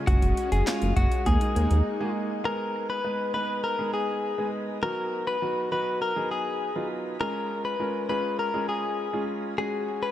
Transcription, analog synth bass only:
0, 0, Header, 1, 2, 480
1, 0, Start_track
1, 0, Tempo, 594059
1, 61, Time_signature, 4, 2, 24, 8
1, 8173, End_track
2, 0, Start_track
2, 0, Title_t, "Analog synth bass"
2, 0, Program_c, 0, 38
2, 61, Note_on_c, 0, 30, 107
2, 151, Note_off_c, 0, 30, 0
2, 180, Note_on_c, 0, 30, 99
2, 271, Note_off_c, 0, 30, 0
2, 421, Note_on_c, 0, 30, 107
2, 511, Note_off_c, 0, 30, 0
2, 662, Note_on_c, 0, 30, 104
2, 752, Note_off_c, 0, 30, 0
2, 780, Note_on_c, 0, 30, 98
2, 871, Note_off_c, 0, 30, 0
2, 1022, Note_on_c, 0, 39, 100
2, 1112, Note_off_c, 0, 39, 0
2, 1261, Note_on_c, 0, 39, 107
2, 1352, Note_off_c, 0, 39, 0
2, 1381, Note_on_c, 0, 39, 97
2, 1472, Note_off_c, 0, 39, 0
2, 8173, End_track
0, 0, End_of_file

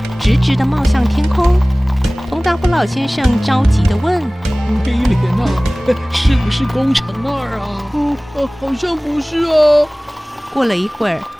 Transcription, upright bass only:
0, 0, Header, 1, 2, 480
1, 0, Start_track
1, 0, Tempo, 600300
1, 1156, Time_signature, 4, 2, 24, 8
1, 8918, End_track
2, 0, Start_track
2, 0, Title_t, "Upright bass"
2, 0, Program_c, 0, 32
2, 0, Note_on_c, 0, 33, 76
2, 182, Note_off_c, 0, 33, 0
2, 195, Note_on_c, 0, 35, 70
2, 661, Note_off_c, 0, 35, 0
2, 675, Note_on_c, 0, 37, 85
2, 1141, Note_off_c, 0, 37, 0
2, 1156, Note_on_c, 0, 36, 70
2, 1621, Note_off_c, 0, 36, 0
2, 1637, Note_on_c, 0, 39, 76
2, 2102, Note_off_c, 0, 39, 0
2, 2113, Note_on_c, 0, 46, 65
2, 2580, Note_off_c, 0, 46, 0
2, 2596, Note_on_c, 0, 44, 79
2, 3061, Note_off_c, 0, 44, 0
2, 3076, Note_on_c, 0, 41, 71
2, 3541, Note_off_c, 0, 41, 0
2, 3559, Note_on_c, 0, 37, 74
2, 4023, Note_off_c, 0, 37, 0
2, 4038, Note_on_c, 0, 35, 70
2, 4502, Note_off_c, 0, 35, 0
2, 4518, Note_on_c, 0, 39, 75
2, 4982, Note_off_c, 0, 39, 0
2, 4996, Note_on_c, 0, 34, 70
2, 8083, Note_off_c, 0, 34, 0
2, 8918, End_track
0, 0, End_of_file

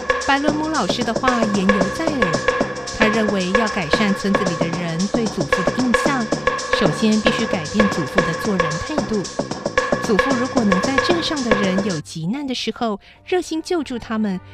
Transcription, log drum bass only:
0, 0, Header, 1, 2, 480
1, 0, Start_track
1, 0, Tempo, 530973
1, 436, Time_signature, 4, 2, 24, 8
1, 10866, End_track
2, 0, Start_track
2, 0, Title_t, "Log drum bass"
2, 0, Program_c, 0, 39
2, 436, Note_on_c, 0, 36, 114
2, 776, Note_off_c, 0, 36, 0
2, 808, Note_on_c, 0, 36, 90
2, 1028, Note_off_c, 0, 36, 0
2, 1047, Note_on_c, 0, 33, 99
2, 1267, Note_off_c, 0, 33, 0
2, 1287, Note_on_c, 0, 35, 92
2, 1507, Note_off_c, 0, 35, 0
2, 1635, Note_on_c, 0, 36, 100
2, 1855, Note_off_c, 0, 36, 0
2, 1874, Note_on_c, 0, 36, 95
2, 2094, Note_off_c, 0, 36, 0
2, 2116, Note_on_c, 0, 35, 94
2, 2336, Note_off_c, 0, 35, 0
2, 2356, Note_on_c, 0, 36, 109
2, 2696, Note_off_c, 0, 36, 0
2, 2729, Note_on_c, 0, 36, 84
2, 2948, Note_off_c, 0, 36, 0
2, 2969, Note_on_c, 0, 31, 91
2, 3209, Note_on_c, 0, 35, 99
2, 3223, Note_off_c, 0, 31, 0
2, 3428, Note_off_c, 0, 35, 0
2, 3556, Note_on_c, 0, 38, 94
2, 3775, Note_off_c, 0, 38, 0
2, 3928, Note_on_c, 0, 36, 90
2, 4027, Note_off_c, 0, 36, 0
2, 4036, Note_on_c, 0, 35, 85
2, 4157, Note_off_c, 0, 35, 0
2, 4167, Note_on_c, 0, 36, 95
2, 4276, Note_on_c, 0, 38, 114
2, 4290, Note_off_c, 0, 36, 0
2, 4616, Note_off_c, 0, 38, 0
2, 4648, Note_on_c, 0, 38, 85
2, 4867, Note_off_c, 0, 38, 0
2, 4886, Note_on_c, 0, 33, 82
2, 5107, Note_off_c, 0, 33, 0
2, 5127, Note_on_c, 0, 35, 101
2, 5347, Note_off_c, 0, 35, 0
2, 5474, Note_on_c, 0, 38, 102
2, 5695, Note_off_c, 0, 38, 0
2, 5716, Note_on_c, 0, 38, 101
2, 5954, Note_on_c, 0, 33, 97
2, 5968, Note_off_c, 0, 38, 0
2, 6175, Note_off_c, 0, 33, 0
2, 6196, Note_on_c, 0, 38, 115
2, 6537, Note_off_c, 0, 38, 0
2, 6567, Note_on_c, 0, 38, 99
2, 6787, Note_off_c, 0, 38, 0
2, 6807, Note_on_c, 0, 31, 93
2, 7027, Note_off_c, 0, 31, 0
2, 7047, Note_on_c, 0, 33, 88
2, 7267, Note_off_c, 0, 33, 0
2, 7394, Note_on_c, 0, 38, 98
2, 7614, Note_off_c, 0, 38, 0
2, 8117, Note_on_c, 0, 36, 112
2, 8457, Note_off_c, 0, 36, 0
2, 8489, Note_on_c, 0, 36, 82
2, 8708, Note_off_c, 0, 36, 0
2, 8729, Note_on_c, 0, 33, 92
2, 8948, Note_off_c, 0, 33, 0
2, 8971, Note_on_c, 0, 35, 105
2, 9189, Note_off_c, 0, 35, 0
2, 9317, Note_on_c, 0, 36, 90
2, 9536, Note_off_c, 0, 36, 0
2, 9556, Note_on_c, 0, 36, 101
2, 9776, Note_off_c, 0, 36, 0
2, 9798, Note_on_c, 0, 35, 85
2, 10017, Note_off_c, 0, 35, 0
2, 10037, Note_on_c, 0, 36, 107
2, 10377, Note_off_c, 0, 36, 0
2, 10410, Note_on_c, 0, 36, 93
2, 10629, Note_off_c, 0, 36, 0
2, 10651, Note_on_c, 0, 33, 95
2, 10866, Note_off_c, 0, 33, 0
2, 10866, End_track
0, 0, End_of_file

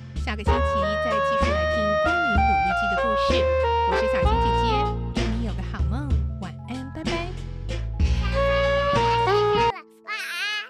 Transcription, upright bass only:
0, 0, Header, 1, 2, 480
1, 0, Start_track
1, 0, Tempo, 626959
1, 355, Time_signature, 12, 3, 24, 8
1, 7430, End_track
2, 0, Start_track
2, 0, Title_t, "Upright bass"
2, 0, Program_c, 0, 32
2, 0, Note_on_c, 0, 29, 75
2, 121, Note_on_c, 0, 38, 72
2, 133, Note_off_c, 0, 29, 0
2, 339, Note_off_c, 0, 38, 0
2, 362, Note_on_c, 0, 39, 80
2, 1047, Note_off_c, 0, 39, 0
2, 1077, Note_on_c, 0, 39, 85
2, 1524, Note_off_c, 0, 39, 0
2, 1564, Note_on_c, 0, 39, 76
2, 1780, Note_off_c, 0, 39, 0
2, 1798, Note_on_c, 0, 34, 85
2, 2485, Note_off_c, 0, 34, 0
2, 2514, Note_on_c, 0, 39, 72
2, 2996, Note_off_c, 0, 39, 0
2, 2996, Note_on_c, 0, 36, 70
2, 3216, Note_off_c, 0, 36, 0
2, 3236, Note_on_c, 0, 34, 86
2, 3924, Note_off_c, 0, 34, 0
2, 3952, Note_on_c, 0, 34, 81
2, 4403, Note_off_c, 0, 34, 0
2, 4433, Note_on_c, 0, 36, 74
2, 4654, Note_off_c, 0, 36, 0
2, 4674, Note_on_c, 0, 29, 82
2, 5363, Note_off_c, 0, 29, 0
2, 5393, Note_on_c, 0, 29, 68
2, 5878, Note_off_c, 0, 29, 0
2, 5878, Note_on_c, 0, 33, 68
2, 6097, Note_off_c, 0, 33, 0
2, 6122, Note_on_c, 0, 34, 87
2, 6807, Note_off_c, 0, 34, 0
2, 6838, Note_on_c, 0, 34, 82
2, 7286, Note_off_c, 0, 34, 0
2, 7309, Note_on_c, 0, 34, 83
2, 7430, Note_off_c, 0, 34, 0
2, 7430, End_track
0, 0, End_of_file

